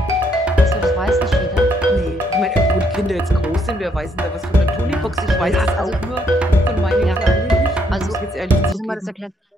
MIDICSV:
0, 0, Header, 1, 5, 480
1, 0, Start_track
1, 0, Tempo, 495458
1, 564, Time_signature, 4, 2, 24, 8
1, 8452, End_track
2, 0, Start_track
2, 0, Title_t, "Balafon"
2, 0, Program_c, 0, 12
2, 93, Note_on_c, 0, 78, 76
2, 321, Note_on_c, 0, 76, 80
2, 336, Note_off_c, 0, 78, 0
2, 564, Note_on_c, 0, 73, 80
2, 570, Note_off_c, 0, 76, 0
2, 672, Note_off_c, 0, 73, 0
2, 801, Note_on_c, 0, 71, 67
2, 1036, Note_off_c, 0, 71, 0
2, 1048, Note_on_c, 0, 71, 71
2, 1284, Note_on_c, 0, 73, 75
2, 1293, Note_off_c, 0, 71, 0
2, 1530, Note_on_c, 0, 71, 76
2, 1531, Note_off_c, 0, 73, 0
2, 1768, Note_off_c, 0, 71, 0
2, 1779, Note_on_c, 0, 71, 78
2, 2252, Note_on_c, 0, 78, 77
2, 2266, Note_off_c, 0, 71, 0
2, 2487, Note_on_c, 0, 76, 80
2, 2495, Note_off_c, 0, 78, 0
2, 3886, Note_off_c, 0, 76, 0
2, 5136, Note_on_c, 0, 73, 71
2, 5359, Note_off_c, 0, 73, 0
2, 5370, Note_on_c, 0, 73, 76
2, 6086, Note_on_c, 0, 71, 72
2, 6108, Note_off_c, 0, 73, 0
2, 6683, Note_off_c, 0, 71, 0
2, 6695, Note_on_c, 0, 71, 74
2, 6987, Note_on_c, 0, 76, 60
2, 6997, Note_off_c, 0, 71, 0
2, 7039, Note_on_c, 0, 73, 76
2, 7040, Note_off_c, 0, 76, 0
2, 7266, Note_on_c, 0, 76, 84
2, 7287, Note_off_c, 0, 73, 0
2, 7955, Note_off_c, 0, 76, 0
2, 8452, End_track
3, 0, Start_track
3, 0, Title_t, "Bombo"
3, 215, Note_on_c, 9, 37, 65
3, 312, Note_off_c, 9, 37, 0
3, 561, Note_on_c, 9, 43, 86
3, 658, Note_off_c, 9, 43, 0
3, 697, Note_on_c, 9, 37, 69
3, 794, Note_off_c, 9, 37, 0
3, 800, Note_on_c, 9, 37, 27
3, 897, Note_off_c, 9, 37, 0
3, 1038, Note_on_c, 9, 37, 28
3, 1135, Note_off_c, 9, 37, 0
3, 1174, Note_on_c, 9, 37, 61
3, 1271, Note_off_c, 9, 37, 0
3, 1281, Note_on_c, 9, 37, 26
3, 1281, Note_on_c, 9, 43, 81
3, 1378, Note_off_c, 9, 37, 0
3, 1378, Note_off_c, 9, 43, 0
3, 1522, Note_on_c, 9, 37, 26
3, 1619, Note_off_c, 9, 37, 0
3, 1657, Note_on_c, 9, 37, 72
3, 1754, Note_off_c, 9, 37, 0
3, 1893, Note_on_c, 9, 43, 62
3, 1990, Note_off_c, 9, 43, 0
3, 1999, Note_on_c, 9, 37, 28
3, 2096, Note_off_c, 9, 37, 0
3, 2133, Note_on_c, 9, 37, 72
3, 2230, Note_off_c, 9, 37, 0
3, 2477, Note_on_c, 9, 43, 82
3, 2574, Note_off_c, 9, 43, 0
3, 2616, Note_on_c, 9, 37, 67
3, 2713, Note_off_c, 9, 37, 0
3, 2724, Note_on_c, 9, 37, 27
3, 2820, Note_off_c, 9, 37, 0
3, 2960, Note_on_c, 9, 37, 28
3, 3057, Note_off_c, 9, 37, 0
3, 3095, Note_on_c, 9, 37, 66
3, 3192, Note_off_c, 9, 37, 0
3, 3200, Note_on_c, 9, 37, 28
3, 3200, Note_on_c, 9, 43, 82
3, 3297, Note_off_c, 9, 37, 0
3, 3297, Note_off_c, 9, 43, 0
3, 3444, Note_on_c, 9, 37, 30
3, 3541, Note_off_c, 9, 37, 0
3, 3573, Note_on_c, 9, 37, 76
3, 3669, Note_off_c, 9, 37, 0
3, 3812, Note_on_c, 9, 43, 69
3, 3909, Note_off_c, 9, 43, 0
3, 3919, Note_on_c, 9, 37, 29
3, 4016, Note_off_c, 9, 37, 0
3, 4054, Note_on_c, 9, 37, 69
3, 4151, Note_off_c, 9, 37, 0
3, 4399, Note_on_c, 9, 43, 96
3, 4496, Note_off_c, 9, 43, 0
3, 4537, Note_on_c, 9, 37, 76
3, 4634, Note_off_c, 9, 37, 0
3, 4644, Note_on_c, 9, 37, 31
3, 4741, Note_off_c, 9, 37, 0
3, 4886, Note_on_c, 9, 37, 30
3, 4983, Note_off_c, 9, 37, 0
3, 5018, Note_on_c, 9, 37, 80
3, 5115, Note_off_c, 9, 37, 0
3, 5120, Note_on_c, 9, 37, 28
3, 5120, Note_on_c, 9, 43, 87
3, 5217, Note_off_c, 9, 37, 0
3, 5217, Note_off_c, 9, 43, 0
3, 5367, Note_on_c, 9, 37, 31
3, 5464, Note_off_c, 9, 37, 0
3, 5501, Note_on_c, 9, 37, 72
3, 5597, Note_off_c, 9, 37, 0
3, 5743, Note_on_c, 9, 43, 72
3, 5840, Note_off_c, 9, 43, 0
3, 5848, Note_on_c, 9, 37, 29
3, 5944, Note_off_c, 9, 37, 0
3, 5980, Note_on_c, 9, 37, 74
3, 6077, Note_off_c, 9, 37, 0
3, 6322, Note_on_c, 9, 43, 96
3, 6418, Note_off_c, 9, 43, 0
3, 6461, Note_on_c, 9, 37, 78
3, 6558, Note_off_c, 9, 37, 0
3, 6942, Note_on_c, 9, 37, 75
3, 7039, Note_off_c, 9, 37, 0
3, 7042, Note_on_c, 9, 37, 30
3, 7042, Note_on_c, 9, 43, 88
3, 7139, Note_off_c, 9, 37, 0
3, 7139, Note_off_c, 9, 43, 0
3, 7417, Note_on_c, 9, 37, 76
3, 7514, Note_off_c, 9, 37, 0
3, 7521, Note_on_c, 9, 37, 31
3, 7618, Note_off_c, 9, 37, 0
3, 7650, Note_on_c, 9, 43, 71
3, 7747, Note_off_c, 9, 43, 0
3, 7755, Note_on_c, 9, 37, 29
3, 7852, Note_off_c, 9, 37, 0
3, 7893, Note_on_c, 9, 37, 70
3, 7989, Note_off_c, 9, 37, 0
3, 7995, Note_on_c, 9, 37, 29
3, 8092, Note_off_c, 9, 37, 0
3, 8135, Note_on_c, 9, 37, 26
3, 8232, Note_off_c, 9, 37, 0
3, 8240, Note_on_c, 9, 43, 96
3, 8337, Note_off_c, 9, 43, 0
3, 8372, Note_on_c, 9, 37, 83
3, 8452, Note_off_c, 9, 37, 0
3, 8452, End_track
4, 0, Start_track
4, 0, Title_t, "Djembe"
4, 82, Note_on_c, 9, 62, 23
4, 82, Note_on_c, 9, 63, 77
4, 179, Note_off_c, 9, 62, 0
4, 179, Note_off_c, 9, 63, 0
4, 222, Note_on_c, 9, 62, 58
4, 319, Note_off_c, 9, 62, 0
4, 327, Note_on_c, 9, 62, 23
4, 424, Note_off_c, 9, 62, 0
4, 457, Note_on_c, 9, 62, 89
4, 554, Note_off_c, 9, 62, 0
4, 558, Note_on_c, 9, 62, 66
4, 561, Note_on_c, 9, 63, 82
4, 561, Note_on_c, 9, 64, 87
4, 655, Note_off_c, 9, 62, 0
4, 658, Note_off_c, 9, 63, 0
4, 658, Note_off_c, 9, 64, 0
4, 697, Note_on_c, 9, 62, 61
4, 794, Note_off_c, 9, 62, 0
4, 798, Note_on_c, 9, 62, 25
4, 800, Note_off_c, 9, 62, 0
4, 800, Note_on_c, 9, 62, 72
4, 897, Note_off_c, 9, 62, 0
4, 1039, Note_on_c, 9, 62, 23
4, 1039, Note_on_c, 9, 63, 80
4, 1040, Note_off_c, 9, 62, 0
4, 1040, Note_on_c, 9, 62, 68
4, 1136, Note_off_c, 9, 63, 0
4, 1137, Note_off_c, 9, 62, 0
4, 1178, Note_on_c, 9, 62, 81
4, 1179, Note_off_c, 9, 62, 0
4, 1179, Note_on_c, 9, 62, 61
4, 1276, Note_off_c, 9, 62, 0
4, 1278, Note_on_c, 9, 62, 71
4, 1375, Note_off_c, 9, 62, 0
4, 1518, Note_on_c, 9, 63, 69
4, 1518, Note_on_c, 9, 64, 69
4, 1519, Note_on_c, 9, 62, 70
4, 1615, Note_off_c, 9, 62, 0
4, 1615, Note_off_c, 9, 63, 0
4, 1615, Note_off_c, 9, 64, 0
4, 1652, Note_on_c, 9, 62, 50
4, 1749, Note_off_c, 9, 62, 0
4, 1760, Note_on_c, 9, 62, 72
4, 1857, Note_off_c, 9, 62, 0
4, 2006, Note_on_c, 9, 63, 70
4, 2103, Note_off_c, 9, 63, 0
4, 2144, Note_on_c, 9, 62, 50
4, 2241, Note_off_c, 9, 62, 0
4, 2483, Note_on_c, 9, 63, 66
4, 2483, Note_on_c, 9, 64, 67
4, 2580, Note_off_c, 9, 63, 0
4, 2580, Note_off_c, 9, 64, 0
4, 2613, Note_on_c, 9, 63, 66
4, 2625, Note_on_c, 9, 62, 51
4, 2710, Note_off_c, 9, 63, 0
4, 2718, Note_off_c, 9, 62, 0
4, 2718, Note_on_c, 9, 62, 69
4, 2727, Note_off_c, 9, 62, 0
4, 2727, Note_on_c, 9, 62, 20
4, 2824, Note_off_c, 9, 62, 0
4, 2852, Note_on_c, 9, 62, 73
4, 2949, Note_off_c, 9, 62, 0
4, 2963, Note_on_c, 9, 62, 21
4, 2963, Note_on_c, 9, 63, 68
4, 3060, Note_off_c, 9, 62, 0
4, 3060, Note_off_c, 9, 63, 0
4, 3094, Note_on_c, 9, 63, 65
4, 3098, Note_on_c, 9, 62, 56
4, 3190, Note_off_c, 9, 63, 0
4, 3195, Note_off_c, 9, 62, 0
4, 3198, Note_on_c, 9, 63, 77
4, 3295, Note_off_c, 9, 63, 0
4, 3331, Note_on_c, 9, 62, 70
4, 3428, Note_off_c, 9, 62, 0
4, 3433, Note_on_c, 9, 62, 68
4, 3443, Note_on_c, 9, 63, 66
4, 3443, Note_on_c, 9, 64, 63
4, 3530, Note_off_c, 9, 62, 0
4, 3540, Note_off_c, 9, 63, 0
4, 3540, Note_off_c, 9, 64, 0
4, 3588, Note_on_c, 9, 62, 45
4, 3685, Note_off_c, 9, 62, 0
4, 3925, Note_on_c, 9, 63, 61
4, 4022, Note_off_c, 9, 63, 0
4, 4056, Note_on_c, 9, 62, 88
4, 4061, Note_off_c, 9, 62, 0
4, 4061, Note_on_c, 9, 62, 48
4, 4157, Note_off_c, 9, 62, 0
4, 4296, Note_on_c, 9, 62, 68
4, 4393, Note_off_c, 9, 62, 0
4, 4399, Note_on_c, 9, 62, 64
4, 4401, Note_on_c, 9, 63, 65
4, 4401, Note_on_c, 9, 64, 64
4, 4496, Note_off_c, 9, 62, 0
4, 4497, Note_off_c, 9, 63, 0
4, 4497, Note_off_c, 9, 64, 0
4, 4536, Note_on_c, 9, 62, 52
4, 4633, Note_off_c, 9, 62, 0
4, 4640, Note_on_c, 9, 63, 67
4, 4642, Note_on_c, 9, 62, 20
4, 4737, Note_off_c, 9, 63, 0
4, 4739, Note_off_c, 9, 62, 0
4, 4773, Note_on_c, 9, 62, 85
4, 4869, Note_off_c, 9, 62, 0
4, 4880, Note_on_c, 9, 62, 23
4, 4880, Note_on_c, 9, 63, 68
4, 4977, Note_off_c, 9, 62, 0
4, 4977, Note_off_c, 9, 63, 0
4, 5015, Note_on_c, 9, 62, 54
4, 5018, Note_off_c, 9, 62, 0
4, 5018, Note_on_c, 9, 62, 69
4, 5115, Note_off_c, 9, 62, 0
4, 5117, Note_on_c, 9, 62, 74
4, 5214, Note_off_c, 9, 62, 0
4, 5358, Note_on_c, 9, 63, 71
4, 5359, Note_off_c, 9, 63, 0
4, 5359, Note_on_c, 9, 63, 70
4, 5359, Note_on_c, 9, 64, 70
4, 5456, Note_off_c, 9, 63, 0
4, 5456, Note_off_c, 9, 64, 0
4, 5500, Note_on_c, 9, 62, 90
4, 5597, Note_off_c, 9, 62, 0
4, 5738, Note_on_c, 9, 62, 72
4, 5835, Note_off_c, 9, 62, 0
4, 5838, Note_on_c, 9, 62, 64
4, 5839, Note_on_c, 9, 63, 69
4, 5935, Note_off_c, 9, 62, 0
4, 5936, Note_off_c, 9, 63, 0
4, 5977, Note_on_c, 9, 62, 51
4, 6074, Note_off_c, 9, 62, 0
4, 6077, Note_on_c, 9, 63, 72
4, 6173, Note_off_c, 9, 63, 0
4, 6215, Note_on_c, 9, 62, 96
4, 6312, Note_off_c, 9, 62, 0
4, 6320, Note_on_c, 9, 63, 88
4, 6321, Note_off_c, 9, 63, 0
4, 6321, Note_on_c, 9, 62, 21
4, 6321, Note_on_c, 9, 63, 68
4, 6321, Note_on_c, 9, 64, 68
4, 6418, Note_off_c, 9, 62, 0
4, 6418, Note_off_c, 9, 63, 0
4, 6418, Note_off_c, 9, 64, 0
4, 6458, Note_on_c, 9, 62, 49
4, 6554, Note_off_c, 9, 62, 0
4, 6560, Note_on_c, 9, 63, 93
4, 6657, Note_off_c, 9, 63, 0
4, 6699, Note_on_c, 9, 62, 21
4, 6796, Note_off_c, 9, 62, 0
4, 6800, Note_on_c, 9, 63, 68
4, 6805, Note_off_c, 9, 63, 0
4, 6805, Note_on_c, 9, 63, 95
4, 6902, Note_off_c, 9, 63, 0
4, 6935, Note_on_c, 9, 62, 56
4, 7032, Note_off_c, 9, 62, 0
4, 7043, Note_on_c, 9, 63, 91
4, 7140, Note_off_c, 9, 63, 0
4, 7179, Note_on_c, 9, 62, 22
4, 7276, Note_off_c, 9, 62, 0
4, 7283, Note_on_c, 9, 63, 66
4, 7283, Note_on_c, 9, 64, 68
4, 7284, Note_off_c, 9, 63, 0
4, 7284, Note_on_c, 9, 63, 86
4, 7380, Note_off_c, 9, 64, 0
4, 7381, Note_off_c, 9, 63, 0
4, 7423, Note_on_c, 9, 62, 47
4, 7519, Note_off_c, 9, 62, 0
4, 7523, Note_on_c, 9, 62, 94
4, 7534, Note_off_c, 9, 62, 0
4, 7534, Note_on_c, 9, 62, 18
4, 7630, Note_off_c, 9, 62, 0
4, 7759, Note_on_c, 9, 62, 79
4, 7765, Note_off_c, 9, 62, 0
4, 7765, Note_on_c, 9, 62, 20
4, 7765, Note_on_c, 9, 63, 59
4, 7862, Note_off_c, 9, 62, 0
4, 7862, Note_off_c, 9, 63, 0
4, 7906, Note_on_c, 9, 62, 52
4, 8003, Note_off_c, 9, 62, 0
4, 8013, Note_on_c, 9, 62, 19
4, 8110, Note_off_c, 9, 62, 0
4, 8144, Note_on_c, 9, 62, 19
4, 8241, Note_off_c, 9, 62, 0
4, 8242, Note_on_c, 9, 63, 94
4, 8248, Note_off_c, 9, 63, 0
4, 8248, Note_on_c, 9, 63, 70
4, 8248, Note_on_c, 9, 64, 61
4, 8345, Note_off_c, 9, 63, 0
4, 8345, Note_off_c, 9, 64, 0
4, 8379, Note_on_c, 9, 62, 52
4, 8381, Note_on_c, 9, 63, 69
4, 8452, Note_off_c, 9, 62, 0
4, 8452, Note_off_c, 9, 63, 0
4, 8452, End_track
5, 0, Start_track
5, 0, Title_t, "Drums"
5, 229, Note_on_c, 9, 56, 46
5, 326, Note_off_c, 9, 56, 0
5, 570, Note_on_c, 9, 56, 57
5, 667, Note_off_c, 9, 56, 0
5, 804, Note_on_c, 9, 56, 44
5, 901, Note_off_c, 9, 56, 0
5, 1288, Note_on_c, 9, 56, 43
5, 1385, Note_off_c, 9, 56, 0
5, 1663, Note_on_c, 9, 56, 50
5, 1760, Note_off_c, 9, 56, 0
5, 2141, Note_on_c, 9, 56, 55
5, 2238, Note_off_c, 9, 56, 0
5, 2481, Note_on_c, 9, 56, 64
5, 2578, Note_off_c, 9, 56, 0
5, 2721, Note_on_c, 9, 56, 52
5, 2818, Note_off_c, 9, 56, 0
5, 3204, Note_on_c, 9, 56, 39
5, 3301, Note_off_c, 9, 56, 0
5, 4062, Note_on_c, 9, 56, 51
5, 4159, Note_off_c, 9, 56, 0
5, 4406, Note_on_c, 9, 56, 59
5, 4503, Note_off_c, 9, 56, 0
5, 4644, Note_on_c, 9, 56, 44
5, 4740, Note_off_c, 9, 56, 0
5, 5125, Note_on_c, 9, 56, 36
5, 5222, Note_off_c, 9, 56, 0
5, 5502, Note_on_c, 9, 56, 42
5, 5599, Note_off_c, 9, 56, 0
5, 5984, Note_on_c, 9, 56, 42
5, 6081, Note_off_c, 9, 56, 0
5, 6326, Note_on_c, 9, 56, 56
5, 6422, Note_off_c, 9, 56, 0
5, 6569, Note_on_c, 9, 56, 39
5, 6666, Note_off_c, 9, 56, 0
5, 7424, Note_on_c, 9, 56, 42
5, 7521, Note_off_c, 9, 56, 0
5, 7901, Note_on_c, 9, 56, 39
5, 7998, Note_off_c, 9, 56, 0
5, 8241, Note_on_c, 9, 64, 69
5, 8245, Note_on_c, 9, 56, 66
5, 8338, Note_off_c, 9, 64, 0
5, 8342, Note_off_c, 9, 56, 0
5, 8452, End_track
0, 0, End_of_file